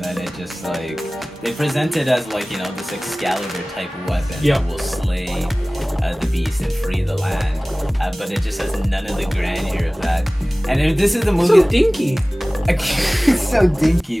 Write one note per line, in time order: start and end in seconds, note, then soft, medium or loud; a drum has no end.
0.00 3.57 G3 medium
0.00 3.57 D4 medium
0.00 3.57 A#4 medium
0.00 open hi-hat medium
0.00 riser medium
0.00 shaker medium
0.17 cross-stick medium
0.17 shaker soft
0.27 kick loud
0.27 clap medium
0.27 closed hi-hat medium
0.27 shaker soft
0.51 clap medium
0.51 open hi-hat loud
0.51 shaker medium
0.64 0.96 A#3 medium
0.64 0.96 D4 medium
0.64 0.96 G4 medium
0.64 0.96 A#4 medium
0.64 closed hi-hat soft
0.64 shaker soft
0.75 kick loud
0.75 clap medium
0.75 closed hi-hat medium
0.75 shaker soft
0.88 1.07 G4 medium
0.88 closed hi-hat soft
0.99 1.09 A#3 medium
0.99 1.09 D4 medium
0.99 1.09 G4 medium
0.99 1.09 A#4 medium
0.99 clap medium
0.99 open hi-hat loud
0.99 shaker medium
1.12 1.20 A#3 medium
1.12 1.20 D4 medium
1.12 1.20 G4 medium
1.12 1.20 A#4 loud
1.12 closed hi-hat medium
1.12 shaker soft
1.22 kick loud
1.22 clap medium
1.22 closed hi-hat medium
1.22 shaker soft
1.36 closed hi-hat soft
1.46 clap medium
1.46 open hi-hat loud
1.46 shaker medium
1.60 1.68 A#3 medium
1.60 1.68 D4 medium
1.60 1.68 G4 medium
1.60 1.68 D5 medium
1.60 shaker soft
1.70 1.90 F4 medium
1.70 kick loud
1.70 clap medium
1.70 closed hi-hat medium
1.70 shaker soft
1.84 closed hi-hat medium
1.94 clap medium
1.94 open hi-hat medium
1.94 shaker medium
2.08 shaker soft
2.18 kick loud
2.18 clap medium
2.18 closed hi-hat medium
2.18 shaker soft
2.31 clap medium
2.31 closed hi-hat soft
2.41 clap medium
2.41 open hi-hat loud
2.41 shaker medium
2.55 2.87 A#3 medium
2.55 2.87 D4 medium
2.55 2.87 G4 medium
2.55 2.87 A#4 loud
2.55 clap medium
2.55 shaker soft
2.65 kick loud
2.65 clap medium
2.65 closed hi-hat medium
2.65 shaker soft
2.79 clap medium
2.79 closed hi-hat soft
2.89 3.00 A#3 medium
2.89 3.00 D4 medium
2.89 3.00 G4 medium
2.89 3.00 A#4 medium
2.89 clap loud
2.89 open hi-hat loud
2.89 shaker medium
3.03 3.11 A#3 medium
3.03 3.11 D4 medium
3.03 3.09 F4 medium
3.03 3.11 G4 medium
3.03 3.11 A#4 loud
3.03 clap medium
3.03 shaker soft
3.13 3.22 F4 medium
3.13 kick loud
3.13 clap loud
3.13 closed hi-hat medium
3.13 shaker soft
3.20 clap medium
3.26 3.45 G4 medium
3.26 clap medium
3.26 closed hi-hat soft
3.32 clap medium
3.37 3.47 A#3 medium
3.37 3.47 D4 medium
3.37 3.47 G4 medium
3.37 3.47 A#4 loud
3.37 clap loud
3.37 open hi-hat loud
3.37 shaker medium
3.43 clap medium
3.50 3.58 A#3 medium
3.50 3.58 D4 medium
3.50 3.58 G4 medium
3.50 3.57 A#4 medium
3.50 3.58 A#4 loud
3.50 clap medium
3.50 shaker soft
3.55 clap medium
4.08 4.30 G1 loud
4.08 14.00 G3 medium
4.08 14.00 D4 medium
4.08 11.69 A#4 medium
4.08 kick loud
4.08 closed hi-hat medium
4.08 crash loud
4.08 impact medium
4.08 shaker medium
4.22 shaker soft
4.32 open hi-hat loud
4.45 closed hi-hat soft
4.45 shaker medium
4.56 kick loud
4.56 clap loud
4.56 closed hi-hat medium
4.56 shaker medium
4.69 4.88 G4 medium
4.69 closed hi-hat soft
4.69 shaker soft
4.79 5.02 G1 loud
4.79 cross-stick medium
4.79 clap medium
4.79 open hi-hat medium
4.93 cross-stick medium
4.93 closed hi-hat medium
4.93 shaker medium
5.03 kick loud
5.03 closed hi-hat medium
5.03 shaker medium
5.17 closed hi-hat soft
5.17 shaker soft
5.27 5.49 F1 loud
5.27 open hi-hat loud
5.41 shaker medium
5.51 5.73 G1 loud
5.51 5.71 F4 medium
5.51 kick loud
5.51 clap loud
5.51 closed hi-hat medium
5.51 shaker medium
5.64 closed hi-hat medium
5.64 shaker soft
5.75 6.21 G1 loud
5.75 open hi-hat medium
5.89 shaker medium
5.99 kick loud
5.99 closed hi-hat medium
5.99 shaker medium
6.12 shaker soft
6.22 6.58 A#1 loud
6.22 6.42 G4 medium
6.22 clap medium
6.22 open hi-hat loud
6.36 closed hi-hat soft
6.36 shaker medium
6.46 kick loud
6.46 clap loud
6.46 closed hi-hat medium
6.46 shaker medium
6.60 6.92 F1 loud
6.60 7.26 A#4 medium
6.60 closed hi-hat soft
6.60 shaker soft
6.70 open hi-hat loud
6.84 cross-stick medium
6.84 closed hi-hat medium
6.84 shaker medium
6.94 7.29 G2 medium
6.94 kick loud
6.94 closed hi-hat medium
6.94 shaker medium
7.07 closed hi-hat soft
7.07 shaker soft
7.18 open hi-hat loud
7.31 7.64 G1 medium
7.31 shaker medium
7.41 kick loud
7.41 clap loud
7.41 closed hi-hat medium
7.41 shaker medium
7.55 closed hi-hat medium
7.55 shaker soft
7.65 7.87 G1 loud
7.65 open hi-hat medium
7.79 shaker medium
7.89 8.11 G1 loud
7.89 kick loud
7.89 closed hi-hat medium
7.89 shaker medium
8.03 shaker soft
8.13 open hi-hat loud
8.26 closed hi-hat soft
8.26 shaker medium
8.37 kick loud
8.37 clap loud
8.37 closed hi-hat medium
8.37 shaker medium
8.50 8.69 G4 medium
8.50 closed hi-hat soft
8.50 shaker soft
8.60 8.83 G1 loud
8.60 cross-stick medium
8.60 clap medium
8.60 open hi-hat loud
8.74 cross-stick medium
8.74 closed hi-hat medium
8.74 shaker medium
8.84 kick loud
8.84 closed hi-hat medium
8.84 shaker medium
8.98 closed hi-hat soft
8.98 shaker soft
9.08 9.30 F1 loud
9.08 open hi-hat loud
9.22 shaker medium
9.32 9.54 G1 loud
9.32 9.52 F4 medium
9.32 kick loud
9.32 clap loud
9.32 closed hi-hat medium
9.32 shaker medium
9.45 closed hi-hat medium
9.45 shaker soft
9.56 10.02 G1 loud
9.56 open hi-hat loud
9.70 shaker medium
9.79 kick loud
9.79 closed hi-hat medium
9.79 shaker medium
9.93 shaker soft
10.03 10.39 A#1 loud
10.03 clap medium
10.03 open hi-hat loud
10.17 closed hi-hat soft
10.17 shaker medium
10.27 kick loud
10.27 clap loud
10.27 closed hi-hat medium
10.27 shaker medium
10.41 10.73 F1 loud
10.41 closed hi-hat soft
10.41 shaker soft
10.51 open hi-hat loud
10.64 10.71 F4 medium
10.64 cross-stick medium
10.64 closed hi-hat soft
10.64 shaker medium
10.75 11.10 G1 loud
10.75 10.84 F4 medium
10.75 kick loud
10.75 closed hi-hat medium
10.75 shaker medium
10.88 11.07 G4 medium
10.88 closed hi-hat soft
10.88 shaker soft
10.99 open hi-hat loud
11.12 11.19 A#4 medium
11.12 closed hi-hat soft
11.12 shaker medium
11.22 11.31 A#4 medium
11.22 kick loud
11.22 clap loud
11.22 closed hi-hat medium
11.22 shaker medium
11.36 closed hi-hat medium
11.36 shaker soft
11.46 open hi-hat medium
11.60 11.68 G1 loud
11.60 closed hi-hat soft
11.60 shaker medium
11.70 11.92 G1 loud
11.70 14.00 C5 medium
11.70 kick loud
11.70 closed hi-hat medium
11.70 shaker medium
11.84 shaker soft
11.94 open hi-hat loud
12.07 closed hi-hat soft
12.07 shaker medium
12.17 kick loud
12.17 clap loud
12.17 closed hi-hat medium
12.17 shaker medium
12.31 12.50 G4 medium
12.31 closed hi-hat soft
12.31 shaker soft
12.41 12.64 G1 loud
12.41 cross-stick medium
12.41 clap medium
12.41 open hi-hat medium
12.55 cross-stick medium
12.55 closed hi-hat medium
12.55 shaker medium
12.65 kick loud
12.65 closed hi-hat medium
12.65 shaker medium
12.79 closed hi-hat soft
12.79 shaker soft
12.89 13.11 F1 loud
12.89 open hi-hat loud
13.03 shaker medium
13.13 13.35 G1 loud
13.13 13.33 F4 medium
13.13 kick loud
13.13 clap loud
13.13 closed hi-hat medium
13.13 shaker medium
13.26 closed hi-hat medium
13.26 shaker soft
13.37 13.83 G1 loud
13.37 open hi-hat medium
13.51 shaker medium
13.61 kick loud
13.61 closed hi-hat medium
13.61 shaker medium
13.74 shaker soft
13.84 14.00 A#1 loud
13.84 14.00 G4 medium
13.84 clap medium
13.84 open hi-hat loud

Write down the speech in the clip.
then it just like they present it as like you know this Excalibur type weapon Yeah. that will slay uh, the beast and free the land. Uh, but it just has none of the grandeur of that. And if this is the movie. So dinky. So dinky,